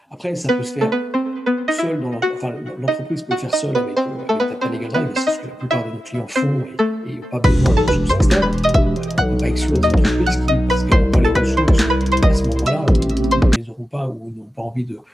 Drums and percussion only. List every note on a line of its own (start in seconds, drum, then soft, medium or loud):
7.44 kick loud
7.44 closed hi-hat medium
7.44 crash loud
7.66 kick medium
7.66 closed hi-hat medium
7.88 closed hi-hat medium
8.09 closed hi-hat soft
8.20 kick loud
8.20 closed hi-hat medium
8.31 snare loud
8.31 clap loud
8.31 closed hi-hat medium
8.53 closed hi-hat soft
8.58 closed hi-hat medium
8.64 closed hi-hat medium
8.69 closed hi-hat medium
8.74 kick loud
8.74 closed hi-hat medium
8.96 closed hi-hat medium
9.04 closed hi-hat medium
9.11 closed hi-hat medium
9.18 closed hi-hat medium
9.40 closed hi-hat medium
9.61 closed hi-hat soft
9.69 closed hi-hat medium
9.76 closed hi-hat medium
9.83 closed hi-hat medium
9.90 kick loud
9.90 closed hi-hat medium
9.98 closed hi-hat medium
10.05 snare loud
10.05 clap loud
10.05 closed hi-hat medium
10.27 closed hi-hat medium
10.48 closed hi-hat medium
10.70 open hi-hat medium
10.92 kick loud
10.92 closed hi-hat medium
11.14 kick medium
11.14 closed hi-hat medium
11.35 closed hi-hat medium
11.57 closed hi-hat soft
11.68 kick loud
11.68 closed hi-hat medium
11.79 snare loud
11.79 clap loud
11.79 closed hi-hat medium
12.01 closed hi-hat soft
12.06 closed hi-hat medium
12.12 closed hi-hat medium
12.17 closed hi-hat medium
12.22 kick loud
12.22 closed hi-hat medium
12.44 closed hi-hat medium
12.51 closed hi-hat medium
12.59 closed hi-hat medium
12.66 closed hi-hat medium
12.88 kick medium
12.88 closed hi-hat soft
12.95 closed hi-hat medium
13.02 closed hi-hat medium
13.09 closed hi-hat medium
13.17 closed hi-hat medium
13.24 closed hi-hat soft
13.31 closed hi-hat medium
13.42 kick loud
13.53 snare loud
13.53 clap loud
13.53 closed hi-hat medium